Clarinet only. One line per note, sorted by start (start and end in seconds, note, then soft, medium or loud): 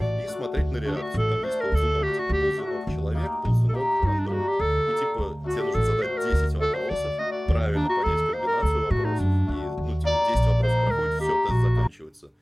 0.01 0.40 D5 medium
0.87 0.98 D4 medium
0.97 1.04 G4 medium
1.02 1.15 F#4 medium
1.18 1.46 A4 medium
1.44 1.62 C5 loud
1.60 1.77 A#4 medium
1.75 2.05 A4 medium
2.03 2.20 G4 medium
2.19 2.31 F#4 medium
2.33 2.62 G4 medium
2.61 2.88 F#4 medium
3.69 3.77 A4 medium
3.75 4.08 G4 medium
4.06 4.20 D#4 medium
4.19 4.28 D4 medium
4.27 4.35 G4 medium
4.33 4.49 F#4 medium
4.47 4.62 G4 loud
4.61 5.18 A4 loud
5.46 5.62 F#4 medium
5.60 5.76 G4 medium
5.74 6.04 A4 medium
6.02 6.19 C5 medium
6.17 6.46 A#4 medium
6.61 6.75 A4 loud
6.74 6.91 C5 medium
6.90 7.20 D5 loud
7.19 7.31 D#5 medium
7.32 7.59 D5 medium
7.75 7.89 D4 medium
7.89 8.05 F#4 medium
8.03 8.35 A4 medium
8.33 8.46 C5 medium
8.47 8.64 A#4 medium
8.62 8.92 A4 medium
8.90 9.06 F#4 medium
9.05 9.20 D#4 medium
9.19 9.62 D4 medium
10.06 10.59 D5 loud
10.63 10.92 C5 loud
10.91 11.20 A#4 medium
11.20 11.51 G4 medium
11.50 11.88 F#4 medium